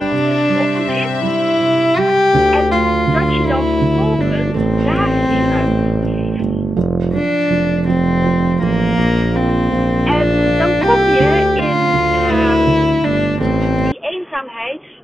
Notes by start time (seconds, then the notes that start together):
Already playing: G3 D4 G5
0.11 C3 C5 E5
0.49 G3
0.86 C3 C4
1.23 G3 E4
1.60 C3
1.97 G3 G4
2.34 D2 D3
2.71 A3 F4
3.07 D2 D3
3.45 A3 E4
3.81 D3
4.18 G1 A3 D4
4.54 A1 A3 C4
4.92 A3
5.29 A1 A3
5.65 A3
6.02 A3
6.39 G1 A3
6.76 F1 F3
7.13 F3 D4
7.50 F1 F3
7.87 F3 C4
8.24 F3
8.61 A1 F3 A#3
8.97 A#1 A#3
9.35 C4 F4
9.71 A#1 A#3
10.08 D4 F4
10.46 A#3
10.82 C2 F4 G4
11.19 D2 D3
11.56 A3 F4
11.93 D2 D3
12.30 A3 E4
12.67 D3
13.04 G1 A3 D4
13.40 A1 A3 C4
13.77 A3